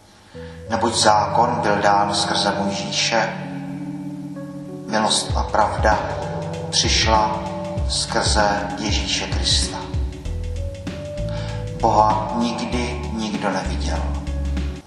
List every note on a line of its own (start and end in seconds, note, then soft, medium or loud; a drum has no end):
0.34 2.20 E2 medium
0.34 0.63 B4 medium
0.66 2.52 G2 medium
0.66 0.94 C#5 medium
0.96 2.81 D3 medium
0.96 1.44 D5 medium
1.28 2.82 E3 medium
1.46 1.57 B4 medium
1.58 2.05 B4 medium
1.90 2.82 E4 medium
2.08 2.78 D5 medium
2.21 2.83 F#3 medium
2.82 4.68 D3 medium
3.14 4.99 F#3 medium
3.44 5.30 C#4 medium
3.75 5.30 D4 medium
4.36 5.29 C#5 medium
4.68 5.30 F#4 medium
5.29 7.15 E2 medium
5.29 5.58 B4 medium
5.29 kick loud
5.29 closed hi-hat medium
5.49 closed hi-hat soft
5.59 7.46 G2 medium
5.59 5.88 C#5 medium
5.59 closed hi-hat medium
5.78 kick loud
5.78 closed hi-hat soft
5.91 7.76 D3 medium
5.91 6.38 D5 medium
5.91 snare loud
5.91 snare medium
5.91 closed hi-hat medium
6.10 closed hi-hat soft
6.22 7.77 E3 medium
6.22 closed hi-hat medium
6.41 6.51 B4 medium
6.41 closed hi-hat soft
6.52 6.99 B4 medium
6.52 closed hi-hat loud
6.72 closed hi-hat medium
6.84 7.77 E4 medium
6.84 kick medium
6.84 closed hi-hat medium
7.03 7.73 D5 medium
7.03 kick loud
7.03 closed hi-hat medium
7.14 7.78 F#3 medium
7.14 snare loud
7.14 snare medium
7.14 closed hi-hat medium
7.34 closed hi-hat soft
7.46 closed hi-hat medium
7.65 closed hi-hat medium
7.77 9.63 D3 medium
7.77 kick loud
7.77 closed hi-hat medium
7.96 closed hi-hat medium
8.08 9.94 F#3 medium
8.08 closed hi-hat medium
8.26 kick loud
8.26 closed hi-hat soft
8.39 10.25 C#4 medium
8.39 snare loud
8.39 snare medium
8.39 closed hi-hat medium
8.58 closed hi-hat medium
8.70 10.25 D4 medium
8.70 closed hi-hat medium
8.89 kick medium
8.89 closed hi-hat soft
9.01 closed hi-hat medium
9.20 closed hi-hat medium
9.31 10.24 C#5 medium
9.31 kick medium
9.31 closed hi-hat medium
9.50 kick loud
9.50 snare soft
9.50 closed hi-hat medium
9.62 10.25 F#4 medium
9.62 snare loud
9.62 snare medium
9.62 closed hi-hat medium
9.81 closed hi-hat soft
9.94 kick loud
9.94 closed hi-hat medium
10.12 closed hi-hat medium
10.24 10.65 E1 loud
10.24 12.10 E2 medium
10.24 10.53 B4 medium
10.24 closed hi-hat medium
10.44 closed hi-hat medium
10.56 12.41 G2 medium
10.56 10.84 C#5 medium
10.56 closed hi-hat medium
10.75 closed hi-hat soft
10.86 12.71 D3 medium
10.86 11.34 D5 medium
10.86 snare loud
10.86 snare medium
10.86 closed hi-hat medium
11.05 closed hi-hat medium
11.18 11.68 A1 loud
11.18 12.72 E3 medium
11.18 closed hi-hat medium
11.36 11.47 B4 medium
11.36 closed hi-hat soft
11.48 11.94 B4 medium
11.48 closed hi-hat loud
11.67 closed hi-hat medium
11.80 12.20 A1 medium
11.80 12.72 E4 medium
11.80 closed hi-hat medium
11.98 12.68 D5 medium
11.98 closed hi-hat medium
12.10 12.73 F#3 medium
12.10 snare loud
12.10 closed hi-hat medium
12.29 closed hi-hat soft
12.41 closed hi-hat medium
12.60 closed hi-hat medium
12.72 13.12 D2 medium
12.72 14.58 D3 medium
12.72 closed hi-hat medium
12.91 closed hi-hat soft
13.03 14.81 F#3 medium
13.03 closed hi-hat medium
13.22 closed hi-hat soft
13.34 14.81 C#4 medium
13.34 snare loud
13.34 snare medium
13.34 closed hi-hat medium
13.52 closed hi-hat medium
13.65 14.15 C#2 medium
13.65 14.81 D4 medium
13.65 closed hi-hat medium
13.84 closed hi-hat medium
13.96 closed hi-hat loud
14.14 closed hi-hat medium
14.26 14.67 C#2 medium
14.26 14.81 C#5 medium
14.26 closed hi-hat medium
14.45 snare soft
14.45 closed hi-hat medium
14.57 14.81 F#4 medium
14.57 snare loud
14.57 closed hi-hat medium
14.76 closed hi-hat medium